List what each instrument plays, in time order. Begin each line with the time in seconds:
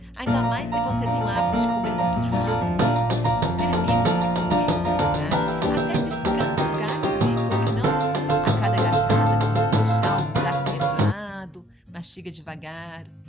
0.26 nylon-string guitar A#2 F3 A3 D4, cavaquinho A4 D5 F5 A#5
0.43 cavaquinho D5 F5 A#5
0.57 nylon-string guitar F3 A3 D4, muted cavaquinho stroke
0.72 cavaquinho D5 F5 A#5
0.89 nylon-string guitar F2 A#2
1.06 nylon-string guitar F3 A3 D4, cavaquinho D5 F5 A#5
1.20 cavaquinho A4 D5 F5 A#5
1.35 nylon-string guitar F3, cavaquinho D5 F5 A#5
1.52 nylon-string guitar A#2 F3 A3 A#3 D4, cavaquinho A4 D5 F5 A#5
1.69 cavaquinho D5 F5 A#5
1.83 nylon-string guitar F3 A3 D4, cavaquinho A4 D5 F5 A#5
1.98 nylon-string guitar F3, cavaquinho D5 F5 A#5
2.16 nylon-string guitar F2 A#2
2.32 nylon-string guitar F3 A3 D4, cavaquinho D5 F5 A#5
2.47 cavaquinho A4 D5 F5 A#5
2.61 nylon-string guitar F3, muted cavaquinho stroke
2.79 nylon-string guitar A#2 F3 A3 D4, cavaquinho A4 D5 F5 A#5, pandeiro
2.95 cavaquinho D5 F5 A#5, pandeiro
3.10 nylon-string guitar F3 A3 D4, muted cavaquinho stroke, pandeiro
3.24 cavaquinho D5 F5 A#5, pandeiro
3.42 nylon-string guitar F2 F3, pandeiro
3.58 nylon-string guitar F3 A3 D4, cavaquinho D5 F5 A#5, pandeiro
3.73 cavaquinho A4 D5 F5 A#5, pandeiro
3.88 nylon-string guitar A#2 F3 A3 D4, cavaquinho D5 F5 A#5, pandeiro
4.05 nylon-string guitar A#2 F3 A3 D4, cavaquinho A4 D5 F5 A#5, pandeiro
4.21 cavaquinho D5 F5 A#5, pandeiro
4.35 cavaquinho A4 D5 F5 A#5, pandeiro
4.50 nylon-string guitar F3 A3 D4, cavaquinho D5 F5 A#5, pandeiro
4.68 nylon-string guitar F2 F3, pandeiro
4.85 nylon-string guitar F3 A3 D4, cavaquinho D5 F5 A#5, pandeiro
4.99 nylon-string guitar D3, cavaquinho A4 D5 F5 A#5, pandeiro
5.14 muted cavaquinho stroke, pandeiro
5.31 nylon-string guitar E3 A#3 D4 G4, cavaquinho D4 A#4 E5 G5, pandeiro
5.47 cavaquinho A#4 E5 G5, pandeiro
5.62 nylon-string guitar A#3 D4 G4, muted cavaquinho stroke, pandeiro
5.76 cavaquinho A#4 E5 G5, pandeiro
5.94 nylon-string guitar E3 A#3, pandeiro
6.10 cavaquinho A#4 E5 G5, pandeiro
6.25 nylon-string guitar A#3 D4 G4, cavaquinho D4 A#4 E5 G5, pandeiro
6.39 nylon-string guitar D3, cavaquinho A#4 E5 G5, pandeiro
6.57 nylon-string guitar D#3 C#4 F4 G4, cavaquinho D#4 G4 C#5 D#5, pandeiro
6.74 cavaquinho G4 C#5 D#5, pandeiro
6.88 cavaquinho D#4 G4 C#5 D#5, pandeiro
7.03 nylon-string guitar C#4 F4 G4, cavaquinho G4 C#5 D#5, pandeiro
7.21 nylon-string guitar A#2, pandeiro
7.36 cavaquinho G4 C#5 D#5, pandeiro
7.50 nylon-string guitar A2 C#4 F4 G4, cavaquinho D#4 G4 C#5 D#5, pandeiro
7.67 muted cavaquinho stroke, pandeiro
7.83 nylon-string guitar D3 C4 F4 A4, cavaquinho D4 A4 C5 F5, pandeiro
8.00 cavaquinho A4 C5 F5, pandeiro
8.14 nylon-string guitar C4 F4 A4, muted cavaquinho stroke, pandeiro
8.29 cavaquinho A4 C5 F5, pandeiro
8.46 nylon-string guitar A2, pandeiro
8.63 cavaquinho A4 C5 F5, pandeiro
8.77 nylon-string guitar C4 F4 A4, cavaquinho D4 A4 C5 F5, pandeiro
8.92 nylon-string guitar D3, cavaquinho A4 C5 F5, pandeiro
9.09 nylon-string guitar A2 D3 C4 F4 A4, cavaquinho D4 A4 C5 F5, pandeiro
9.26 cavaquinho A4 C5 F5, pandeiro
9.39 cavaquinho D4 A4 C5 F5, pandeiro
9.55 nylon-string guitar C4 F4 A4, cavaquinho A4 C5 F5, pandeiro
9.71 nylon-string guitar A2, pandeiro
9.88 cavaquinho A4 C5 F5, pandeiro
10.02 nylon-string guitar D3 C4 F4 A4, cavaquinho D4 A4 C5 F5, pandeiro
10.18 muted cavaquinho stroke, pandeiro
10.34 nylon-string guitar C#3 B3 F4 A#4, cavaquinho F4 B4 C#5 F5, pandeiro
10.51 cavaquinho B4 C#5 F5, pandeiro
10.65 nylon-string guitar B3 F4 A#4, muted cavaquinho stroke, pandeiro
10.80 cavaquinho B4 C#5 F5, pandeiro
10.98 nylon-string guitar G#2, pandeiro